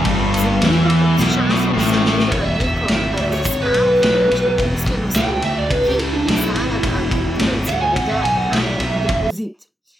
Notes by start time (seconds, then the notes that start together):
0.05 G1 G2, kick, ride
0.34 ride
0.61 E2 E3, snare, ride
0.90 ride
1.19 B1 B2, snare
1.49 snare
1.74 A1 A2, snare
1.91 snare
2.05 snare
2.19 snare
2.31 E1 C#5, kick, ride
2.45 E5
2.60 E1, kick, ride
2.88 G#1, snare, ride
3.17 D2, ride
3.33 C#5
3.45 G#1, kick, ride
3.62 B4
3.74 B1, ride
4.03 B1 B4, snare, ride
4.31 B1, ride
4.58 E1, kick, ride
4.86 B1, kick, ride
5.14 C#2 G5, snare, ride
5.42 D2 E5, ride
5.58 D5
5.70 C#2 B4, kick, ride
5.88 G4
5.99 E4, ride
6.13 D4
6.26 B1 E4, snare, ride
6.54 G#1, ride
6.83 E1, kick, ride
7.11 E1, kick, ride
7.39 G#1, snare, ride
7.68 D2 F#5, ride
7.82 G#5
7.94 G#1 F#5, kick, ride
8.10 F#5
8.23 B1 G#5, ride
8.37 F#5
8.52 B1 E5, snare, ride
8.80 B1, ride
9.09 E1, kick, ride